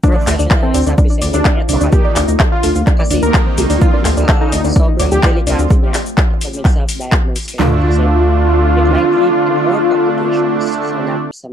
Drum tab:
HH |--o---o---o---o-|--o---o---o---oo|--o---o---o---o-|--o---o---o---oo|
SH |x-xxx-xxx-xxx-xx|x-xxx-xxx-xxx-xx|x-xxx-xxx-xxx-xx|x-xxx-xxx-xxx-xx|
CP |--x-x-------x---|--x-x---x---x---|--x-x-------x---|--x-x---x---x---|
SD |----------------|----------------|----------------|----------------|
FT |----------------|----------------|----------------|----------------|
BD |o---o---o---o---|o---o---o---o---|o---o---o---o---|o---o---o---o---|

HH |----------------|----------------|
SH |----------------|----------------|
CP |x---------------|----------------|
SD |o---------------|----------------|
FT |o---------------|----------------|
BD |----------------|----------------|